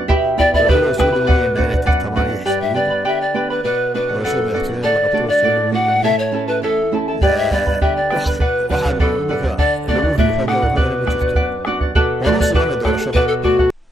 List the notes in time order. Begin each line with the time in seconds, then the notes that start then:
0.08 B2 E4 G4 E5 G5 B5, bombo low
0.37 B3 E4 G4 D5 E5 G5 B5, bombo low
0.54 E4 D5 E5 B5, bombo low
0.68 B2 E4 G4 B4 E5 G5 B5, bombo low
0.98 B3 E4 G4 B4 E5 G5 B5, bombo rim, bombo low
1.12 E4 E5 B5
1.27 B2 B4 D5 F#5, bombo low
1.56 B3 D4 F#4 B4 D5 F#5, bombo low
1.71 D5 F#5, bombo low
1.86 F#2 B4 D5 F#5, bombo low
2.16 B3 D4 F#4 B4 D5 F#5, bombo low
2.30 D5 F#5
2.45 G2 G4 B4 D5 G5 B5
2.61 E5
2.74 B3 D4 G4 B4 D5 G5 B5
2.90 B4 D5 B5
3.05 D3 G4 B4 D5 E5 G5 B5
3.21 D5
3.34 B3 D4 G4 B4 D5 G5 B5
3.50 B4 D5 B5
3.64 B2 B4 D5 F#5
3.94 B3 D4 F#4 B4 D5 F#5
4.09 D5 F#5
4.23 F#2 A4 B4 D5 F#5
4.53 B3 D4 F#4 B4 D5 F#5
4.68 D5 F#5
4.84 D3 A4 D5 F#5
5.13 A3 D4 F#4 A4 D5 F#5
5.28 D5 F#5
5.42 A2 A4 D5 F#5
5.71 A3 D4 F#4 A4 D5 F#5
5.88 D5 F#5
6.02 A2 E4 A4 C#5 E5 A5
6.19 C#5
6.32 A3 C#4 E4 A4 E5 A5
6.47 E4 A4 B4 A5
6.62 E2 E4 A4 C#5 E5 A5
6.92 A3 C#4 E4 A4 E5 A5
7.08 E4 A4 A5
7.21 G2 G4 B4 D5 G5 B5, bombo low
7.37 E5
7.51 G3 B3 D4 B4 D5 G5 B5, bombo low
7.66 B4 D5 B5, bombo low
7.81 D3 G4 B4 D5 E5 G5 B5, bombo low
7.97 D5
8.11 G3 B3 D4 B4 D5 G5 B5, bombo rim
8.26 B4 D5 B5, bombo low
8.40 B2 B4 D5 F#5, bombo low
8.70 F#3 B3 D4 B4 D5 F#5, bombo low
8.85 D5 F#5, bombo low
8.99 F#2 A4 B4 D5 F#5, bombo low
9.28 F#3 B3 D4 B4 D5 F#5
9.44 D5 F#5, bombo low
9.58 D3 A4 D5 F#5, bombo low
9.87 A3 D4 F#4 A4 D5 F#5, bombo low
10.03 D5 F#5, bombo low
10.18 A2 A4 D5 E5 F#5, bombo low
10.47 A3 D4 F#4 A4 D5 F#5, bombo rim
10.62 D5 F#5, bombo low
10.76 B2 B4 D5 F#5, bombo low
11.06 B3 D4 F#4 B4 D5 F#5, bombo rim, bombo low
11.21 D5 F#5, bombo low
11.35 F#2 B4 D5 F#5, bombo low
11.65 B3 D4 F#4 B4 D5 F#5, bombo rim
11.81 D5 F#5, bombo low
11.95 B2 F#4 A4 B4 D5 F#5, bombo low
12.25 A3 F#4 A4 D5 F#5, bombo low
12.39 F#4 A4 D5 F#5, bombo low
12.54 B2 F#4 A4 B4 D5 F#5, bombo low
12.84 A3 F#4 A4 D5 F#5, bombo rim, bombo low
13.00 F#4 A4 F#5
13.14 B2 F#4 A4 B4 D5 F#5, bombo low
13.28 A4
13.42 A3 F#4 A4 D5 F#5, bombo low
13.59 F#4 A4 F#5, bombo low